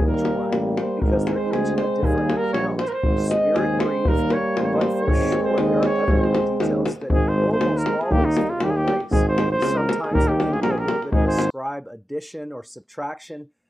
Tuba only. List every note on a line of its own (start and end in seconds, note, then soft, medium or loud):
0.01 0.29 D#2 medium
0.52 0.80 A1 medium
1.03 1.31 G#1 loud
1.53 1.81 D2 medium
2.03 2.32 D#2 loud
2.53 2.82 A#1 medium
3.04 3.33 G#1 medium
3.56 3.84 D#2 medium
4.06 4.34 D#2 medium
4.57 4.85 A1 medium
5.07 5.35 G#1 medium
5.58 5.86 D#2 loud
6.08 6.36 G#1 loud
6.60 6.87 D#2 medium
7.10 7.62 G#1 loud
7.61 7.88 D#2 medium
8.10 8.38 D#2 loud
8.61 8.89 D#2 medium
9.10 9.62 G#1 loud
9.60 9.89 C#2 loud
10.11 10.62 D#2 loud
10.61 10.89 A#1 medium
11.12 11.51 G#1 loud